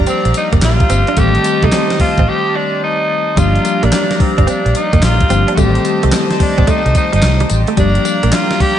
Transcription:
Already playing: F3 G3 A#3 D4 G4 D5 F5 A#5
0.06 C4, muted fingered electric bass stroke, closed hi-hat, tambourine
0.25 A#1, muted clean electric guitar stroke, closed hi-hat
0.34 D#4, closed hi-hat, tambourine
0.53 F1 A#3, kick, closed hi-hat
0.62 A#1 F4, muted clean electric guitar stroke, snare, clap, closed hi-hat, tambourine
0.80 kick, closed hi-hat
0.90 G1 C4, closed hi-hat, tambourine
1.07 D4, closed hi-hat
1.16 A1 D#3 G3 A3 C4 G4 C5 D#5 A5, kick, closed hi-hat, tambourine
1.35 closed hi-hat
1.44 muted clean electric guitar stroke, closed hi-hat, tambourine
1.62 C2 A3 D#4, kick, closed hi-hat
1.72 C4, snare, clap, closed hi-hat, tambourine
1.90 snare, closed hi-hat
2.00 F4, muted fingered electric bass stroke, muted clean electric guitar stroke, kick, open hi-hat
2.18 A1 C4, kick, closed hi-hat
2.29 G4
2.56 D4
2.84 D#4
3.36 G1 F3 G3 A#3 D4 F4 G4 D5 F5 A#5, kick, closed hi-hat, tambourine
3.56 closed hi-hat
3.65 muted clean electric guitar stroke, closed hi-hat, tambourine
3.83 A#1 A#3 D4, closed hi-hat
3.92 D4, snare, clap, closed hi-hat, tambourine
4.11 snare, closed hi-hat
4.17 D4, muted clean electric guitar stroke, muted fingered electric bass stroke, kick, open hi-hat
4.21 C4
4.38 G1 D4, kick, closed hi-hat
4.47 C4 D4, muted fingered electric bass stroke, closed hi-hat, tambourine
4.66 A#1, muted clean electric guitar stroke, closed hi-hat
4.75 D#4, closed hi-hat, tambourine
4.93 F1 A#3, kick, closed hi-hat
5.02 A#1 F4, muted clean electric guitar stroke, snare, clap, closed hi-hat, tambourine
5.20 kick, closed hi-hat
5.29 G1 F3 G3 A#3 C4 D4 G4, closed hi-hat, tambourine
5.48 D4, closed hi-hat
5.55 A1 D#3 G3 A3 C4 F#4 G4 C5 D#5 A5, kick, closed hi-hat, tambourine
5.59 F#4 G4
5.65 G4
5.75 closed hi-hat
5.85 muted clean electric guitar stroke, closed hi-hat, tambourine
6.03 C2 A3, closed hi-hat
6.12 C4, snare, clap, closed hi-hat, tambourine
6.31 snare, closed hi-hat
6.40 D4, muted clean electric guitar stroke, muted fingered electric bass stroke, kick, open hi-hat
6.58 A1 C4, kick, closed hi-hat
6.67 A3 D#4, muted fingered electric bass stroke, kick, closed hi-hat, tambourine
6.86 C2, muted clean electric guitar stroke, closed hi-hat
6.95 D#4, kick, closed hi-hat, tambourine
7.13 G1 G3 D#4, closed hi-hat
7.22 C2, snare, clap, closed hi-hat, tambourine
7.40 G3, closed hi-hat
7.50 A1, muted clean electric guitar stroke, closed hi-hat, tambourine
7.67 A3, closed hi-hat
7.77 G1 F3 G3 A#3 D4 G4 D5 F5 A#5, kick, closed hi-hat, tambourine
7.95 closed hi-hat
8.05 muted clean electric guitar stroke, closed hi-hat, tambourine
8.23 A#1 A#3, closed hi-hat
8.32 D4 F4, snare, clap, closed hi-hat, tambourine
8.51 snare, closed hi-hat
8.60 G4, muted clean electric guitar stroke, muted fingered electric bass stroke, kick, open hi-hat

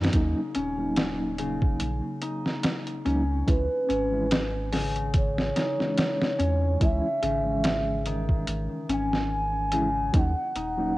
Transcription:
Already playing: C#3 C#4 D#4
0.04 snare, closed hi-hat
0.13 D#2 F#3 A#3 C#4 D#4, kick, closed hi-hat
0.55 D#1 C#4, closed hi-hat
0.77 F#3 A#3 C#4 D#4
0.96 snare, closed hi-hat
1.38 C#3, closed hi-hat
1.62 kick
1.80 A#1, closed hi-hat
2.22 D#4, closed hi-hat
2.46 snare
2.63 snare, closed hi-hat
2.87 closed hi-hat
3.05 C#2 F#3 A#3 C#4 D#4, closed hi-hat
3.46 C#2 E3 G#3 C#4 E4 B4, kick, closed hi-hat
3.88 G#1 C#4, closed hi-hat
4.12 E3 G#3 C#4 E4
4.31 snare, closed hi-hat
4.72 C#3, snare, open hi-hat
4.96 closed hi-hat
5.14 C#5, kick, closed hi-hat
5.38 snare
5.56 D#4, snare, closed hi-hat
5.78 E3 G#3 C#4, snare
5.98 snare, closed hi-hat
6.22 snare
6.39 E2 C#4, closed hi-hat
6.80 C#2 E3 G#3 C#4 E4 E5, kick, closed hi-hat
7.22 G#1 C#3, closed hi-hat
7.44 E3 G#3 C#4
7.64 snare, closed hi-hat
8.06 D#3, closed hi-hat
8.29 kick
8.47 G#1, closed hi-hat
8.89 G#1 C#4 G#5, closed hi-hat
9.13 snare
9.72 C#3 E3 G#3 C#4 E4, closed hi-hat
10.13 D#2 F#3 A#3 C#4 D#4, kick, closed hi-hat
10.17 F#5
10.56 D#1 D#4, closed hi-hat
10.78 F#3 A#3 C#4 D#4

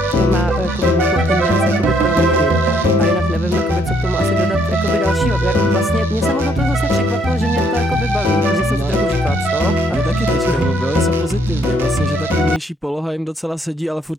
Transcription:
Already playing: B4 D5
0.13 B1 E4 G4 B4, high conga, low conga, short guiro
0.31 high conga, short guiro
0.48 C2 G4 C5, cowbell, high conga, long guiro
0.65 B4 D5, high conga
0.81 E2 E4 G4 C5 E5, high conga, short guiro
0.99 D5 F#5, short guiro
1.16 E2 E5 G5, cowbell, low conga, long guiro
1.28 D5 F#5
1.33 high conga
1.38 C5 E5
1.49 G2 E4 G4 D5, high conga, low timbale, short guiro
1.60 E5 G5
1.66 high conga, short guiro
1.71 D5 F#5
1.83 C2 C5 E5, cowbell, high conga, low conga, high timbale, long guiro
2.00 high conga, high timbale
2.17 E2 E4 G4 C5, high conga, high timbale, short guiro
2.33 low timbale, short guiro
2.50 E2, cowbell, low conga, low timbale, long guiro
2.67 high conga, low timbale
2.84 G2 E4 G4 C5, high conga, low conga, low timbale, short guiro
3.01 D5, high conga, low timbale, short guiro
3.18 E2, high conga, long guiro
3.35 high conga
3.51 E4 G4 B4 E5, high conga, short guiro
3.69 E2 G5, short guiro
3.86 B1 F#5, low conga, long guiro
4.03 E5, high conga
4.19 G2 E4 G4 D5, high conga, short guiro
4.36 high conga, short guiro
4.53 E2 D5, high conga, low conga, long guiro
4.71 E5, high conga
4.87 E4 G4 B4, high conga, short guiro
5.04 E2 B4, short guiro
5.21 B1, low conga, long guiro
5.38 high conga
5.54 G2 E4 G4 B4, high conga, low conga, short guiro
5.71 D5, high conga, short guiro
5.89 E2, high conga, long guiro
6.21 E4 G4 B4 E5, high conga, short guiro
6.39 E2 G5, short guiro
6.55 B1 F#5, low conga, long guiro
6.73 E5, high conga
6.89 G2 E4 G4 B4, high conga, short guiro
7.07 short guiro
7.24 E2 G5, high conga, low conga, long guiro
7.41 A5, high conga
7.56 E4 G4 B4, high conga, short guiro
7.75 E2 G5, short guiro
7.91 B1, low conga, long guiro
8.09 high conga
8.24 G2 E4 G4 B4, high conga, short guiro
8.41 D5, high conga, short guiro
8.59 B1, high conga, high timbale, long guiro
8.92 E4 F#4 B4 E5, high conga, high timbale, short guiro
9.10 B1 G5, high timbale, short guiro
9.26 F#2 F#5, low conga, high timbale, long guiro
9.44 E5, high conga
9.60 E2 E4 F#4 B4, high conga, high timbale, short guiro
9.77 high timbale, short guiro
9.93 B1 D5, high conga, low conga, high timbale, long guiro
10.11 E5, high conga
10.27 E4 F#4 B4, high conga, high timbale, short guiro
10.44 B1 B4, high timbale, short guiro
10.61 F#2, low conga, high timbale, long guiro
10.79 high conga
10.95 E2 E4 F#4 B4, high conga, low conga, high timbale, low timbale, short guiro
11.12 high timbale, short guiro
11.28 B1, high conga, high timbale, long guiro
11.47 high conga
11.63 E4 F#4 B4, high conga, high timbale, short guiro
11.80 B1 D5, high timbale, short guiro
11.97 F#2, low conga, high timbale, long guiro
12.14 E5, high conga
12.30 E2 E4 F#4 B4 F#5, high conga, high timbale, short guiro
12.47 F#5, high conga, high timbale, short guiro

